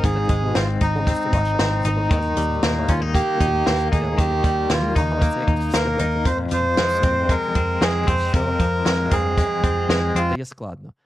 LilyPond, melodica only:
\new Staff \with { instrumentName = "Melodica" } { \time 4/4 \key ees \mixolydian \tempo 4 = 116 aes'4 f'8 ees'2 ees'8~ | ees'4. f'8 g'4. aes'8 | g'4 f'8 ees'4. bes'4 | c''8 c''4. bes'4 aes'8 c''8 |
bes'4. aes'2 f'8 | }